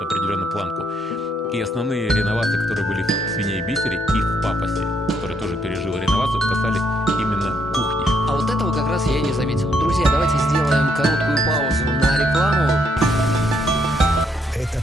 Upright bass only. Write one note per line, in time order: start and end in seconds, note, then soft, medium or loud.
2.10 4.05 A1 medium
4.09 6.04 A1 medium
6.08 8.03 A1 medium
8.07 10.01 A1 medium
10.05 10.80 D2 medium
11.04 11.54 A1 medium
11.70 11.95 D2 medium
12.03 12.78 D2 loud
13.02 13.52 A1 loud
13.68 13.93 D2 medium
14.00 14.24 E2 medium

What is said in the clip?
определенную планку. И основные реновации, которые были в свине и бисере и в папасе, который тоже пережил реновацию, касались именно кухни. А вот этого как раз я не заметил. Друзья, давайте сделаем короткую паузу на рекламу. Это